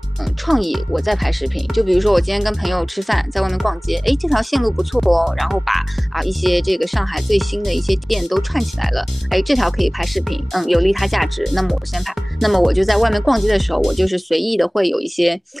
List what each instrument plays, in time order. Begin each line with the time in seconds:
0.03 analog synth bass G1, closed hi-hat
0.16 closed hi-hat
0.27 kick, closed hi-hat
0.51 closed hi-hat
0.64 closed hi-hat
0.74 kick, cross-stick, closed hi-hat
0.87 analog synth bass D#2
0.98 closed hi-hat
1.11 analog synth bass A#1, closed hi-hat
1.22 kick, closed hi-hat
1.46 analog synth bass C2, closed hi-hat
1.59 analog synth bass C2, closed hi-hat
1.70 kick, cross-stick, closed hi-hat
1.93 analog synth bass G1, closed hi-hat
2.06 closed hi-hat
2.17 kick, closed hi-hat
2.41 closed hi-hat
2.54 analog synth bass D#2, closed hi-hat
2.65 kick, cross-stick, closed hi-hat
2.78 analog synth bass C2
2.89 closed hi-hat
3.02 closed hi-hat
3.12 analog synth bass C2, kick, closed hi-hat
3.36 analog synth bass C2, closed hi-hat
3.49 analog synth bass C2, closed hi-hat
3.60 kick, cross-stick, closed hi-hat
3.84 analog synth bass G1, closed hi-hat
3.97 closed hi-hat
4.08 kick, closed hi-hat
4.32 closed hi-hat
4.45 closed hi-hat
4.55 kick, cross-stick, closed hi-hat
4.69 analog synth bass D#2
4.79 closed hi-hat
4.92 analog synth bass A#1, closed hi-hat
5.03 kick, closed hi-hat
5.27 analog synth bass C2, closed hi-hat
5.40 analog synth bass C2, closed hi-hat
5.51 kick, cross-stick, closed hi-hat
5.74 analog synth bass G1, closed hi-hat
5.88 closed hi-hat
5.98 kick, closed hi-hat
6.22 closed hi-hat
6.35 analog synth bass D#2, closed hi-hat
6.46 kick, cross-stick, closed hi-hat
6.59 analog synth bass C2
6.70 closed hi-hat
6.83 closed hi-hat
6.93 analog synth bass C2, kick, closed hi-hat
7.17 analog synth bass C2, open hi-hat
7.30 analog synth bass C2, closed hi-hat
7.41 kick, cross-stick, closed hi-hat
7.65 analog synth bass G1, open hi-hat
7.78 closed hi-hat
7.89 kick, closed hi-hat
8.13 open hi-hat
8.26 closed hi-hat
8.36 kick, cross-stick, closed hi-hat
8.49 analog synth bass D#2
8.60 open hi-hat
8.73 analog synth bass A#1, closed hi-hat
8.84 kick, closed hi-hat
9.08 analog synth bass C2, open hi-hat
9.21 analog synth bass C2, closed hi-hat
9.32 kick, cross-stick, closed hi-hat
9.55 analog synth bass G1, open hi-hat
9.68 closed hi-hat
9.79 kick, closed hi-hat
10.03 open hi-hat
10.16 analog synth bass D#2, closed hi-hat
10.27 kick, cross-stick, closed hi-hat
10.40 analog synth bass C2
10.51 open hi-hat
10.64 closed hi-hat
10.74 analog synth bass C2, kick, closed hi-hat
10.98 analog synth bass C2, open hi-hat
11.11 analog synth bass C2, closed hi-hat
11.22 kick, cross-stick, closed hi-hat
11.46 analog synth bass G1, open hi-hat
11.59 closed hi-hat
11.70 kick, closed hi-hat
11.94 open hi-hat
12.07 closed hi-hat
12.17 kick, cross-stick, closed hi-hat
12.30 analog synth bass D#2
12.41 open hi-hat
12.54 analog synth bass A#1, closed hi-hat
12.65 kick, closed hi-hat
12.89 analog synth bass C2, open hi-hat
13.02 analog synth bass C2, closed hi-hat
13.13 kick, cross-stick, closed hi-hat
13.36 analog synth bass G1, open hi-hat
13.49 closed hi-hat
13.60 kick, closed hi-hat
13.84 open hi-hat
13.97 analog synth bass D#2, open hi-hat